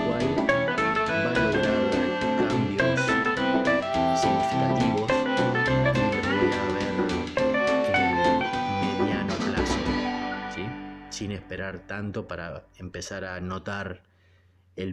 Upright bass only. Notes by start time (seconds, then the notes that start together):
Already playing: G#1
0.20 F#1
0.38 muted upright bass stroke
0.49 E1
0.78 G1
1.06 A1
1.35 C#2
1.64 D2
1.92 F#2
2.21 A2
2.50 B2
2.79 C3
3.08 A2
3.36 G2
3.65 F#2
3.94 E2
4.22 A1
4.51 C2
4.80 G1
5.09 D2
5.37 B1
5.66 C2
5.95 D2
6.23 G2
6.41 muted upright bass stroke
6.52 E2
6.80 F#2
7.09 E2
7.38 D2
7.95 A1
8.53 G1
9.11 D2
9.68 G1
9.85 G1